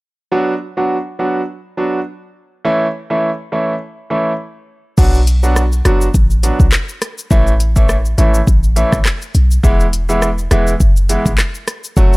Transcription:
0.32 F#3 B3 D4 F#4
0.77 F#3 B3 D4 F#4
1.19 F#3 B3 D4 F#4
1.77 F#3 B3 D4 F#4
2.65 E3 A3 C#4 E4
3.10 E3 A3 C#4 E4
3.52 E3 A3 C#4 E4
4.10 E3 A3 C#4 E4
4.97 B1 F#3 B3 D4 F#4, kick, crash, shaker
5.14 shaker
5.27 closed hi-hat, shaker
5.43 F#3 B3 D4 F#4, shaker
5.56 cross-stick, shaker
5.72 shaker
5.85 F#1 F#3 B3 D4 F#4, cross-stick, closed hi-hat, shaker
6.01 shaker
6.14 A1, kick, shaker
6.30 shaker
6.43 F#3 B3 D4 F#4, closed hi-hat, shaker
6.60 B1, kick, shaker
6.72 cross-stick, clap, shaker
6.89 shaker
7.02 cross-stick, closed hi-hat, shaker
7.18 shaker
7.31 A1 E3 A3 C#4 E4, kick, shaker
7.47 shaker
7.60 closed hi-hat, shaker
7.76 E3 A3 C#4 E4, kick, shaker
7.89 cross-stick, shaker
8.05 shaker
8.18 G#1 E3 A3 C#4 E4, closed hi-hat, shaker
8.34 shaker
8.47 A1, kick, shaker
8.64 shaker
8.76 E3 A3 C#4 E4, closed hi-hat, shaker
8.92 G#1, kick, cross-stick, shaker
9.05 cross-stick, clap, shaker
9.22 shaker
9.35 B1, closed hi-hat, shaker
9.51 shaker
9.63 E1 E3 G#3 B3 E4, kick, shaker
9.80 shaker
9.93 closed hi-hat, shaker
10.09 E3 G#3 B3 E4, shaker
10.22 cross-stick, shaker
10.38 shaker
10.51 E1 E3 G#3 B3 E4, cross-stick, closed hi-hat, shaker
10.67 shaker
10.80 F#1, kick, shaker
10.97 shaker
11.09 E3 G#3 B3 E4, closed hi-hat, shaker
11.26 G#1, kick, shaker
11.38 cross-stick, clap, shaker
11.55 shaker
11.68 cross-stick, closed hi-hat, shaker
11.84 shaker
11.97 F#1 F#3 A3 C#4 F#4, kick, shaker
12.13 shaker

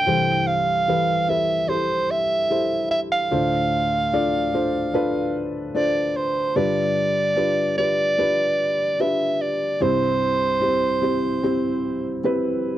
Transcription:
Already playing: G5
0.07 C2 G2 E3 G4 A4 C5
0.47 F5
0.88 E3 G4 A4 B4
1.28 E4 G4 A4 B4 E5
1.68 E4 G4 A4 C5
2.11 E5
2.50 E4 G4 A4 C5
2.91 E5
3.12 F5
3.31 D2 A2 D4 F4 A4 C5
4.13 D4 F4 A4 D5
4.54 D4 F4 A4 C5
4.94 D4 F4 A4 B4
5.75 D4 F4 A4 C5 D5
6.17 C5
6.56 G2 D3 D4 F4 G4 B4 D5
7.36 D4 F4 G4 B4
7.77 D4 F4 G4 B4 D5
8.18 D4 F4 G4 B4
9.00 D4 F4 G4 B4 E5
9.42 D5
9.81 C2 G2 C4 E4 G4 C5
10.61 C4 E4 G4 C5
11.02 C4 E4 G4 C5
11.43 C4 E4 G4 C5
12.24 C4 E4 G4 B4

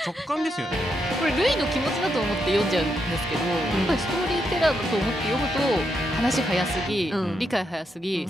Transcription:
0.36 F4 F5
0.72 F1 F2 C3 F3 A4 A5, kick, open hi-hat
0.91 F2 C3 F3 F4 F5, kick, open hi-hat
1.09 F1 F2 C3 F3, snare, open hi-hat
1.28 F1 F2 C3 F3 D#4 D#5, kick, open hi-hat
1.46 F1 F2 C3 F3 D4 D5, kick, open hi-hat
1.66 F2 C3 F3, kick, open hi-hat
1.75 C4 C5
1.84 F1 F2 C3 F3, snare, open hi-hat
2.02 A1 F2 C3 F3 D4 D5, open hi-hat
2.21 A#1 A#2 F3 A#3 D4 D5, kick, open hi-hat
2.40 A#2 F3 A#3, kick, open hi-hat
2.58 A#1 A#2 F3 A#3, snare, open hi-hat
2.77 A#1 A#2 F3 A#3, kick, open hi-hat
2.95 A#1 A#2 F3 A#3, kick, open hi-hat
3.13 A#2 F3 A#3, kick, open hi-hat
3.32 A#1 A#2 F3 A#3 F4 F5, snare, open hi-hat
3.51 A#1 A#2 F3 A#3, open hi-hat
3.69 G#1 G#2 D#3 G#3 G#4 G#5, kick, open hi-hat
3.87 G#2 D#3 G#3 F4 F5, kick, open hi-hat
4.07 G#1 G#2 D#3 G#3, snare, open hi-hat
4.25 G#1 G#2 D#3 G#3 G4 G5, kick, open hi-hat
4.44 G#1 G#2 D#3 G#3 G4 G5, kick, open hi-hat
4.63 G#2 D#3 G#3 G#4 G#5, kick, open hi-hat
4.80 F2 G#2 D#3 G#3, snare, open hi-hat
5.01 D#2 D#3 A#3 D#4 A4 A5, kick, open hi-hat
5.19 D#2 D#3 A#3 D#4 G4 G5, open hi-hat
5.38 D#3 A#3 D#4, kick, open hi-hat
5.56 D#2 D#3 A#3 D#4, snare, open hi-hat
5.75 D#2 D#3 A#3 D#4, kick, open hi-hat
5.93 D#2 D#3 A#3 D#4, kick, open hi-hat
6.12 D#3 A#3 D#4, kick, open hi-hat
6.31 D#2 D#3 A#3 D#4, snare, open hi-hat
6.49 D#2 D#3 A#3 D#4, open hi-hat
6.68 F1 F2 C3 F3 F5, kick, crash

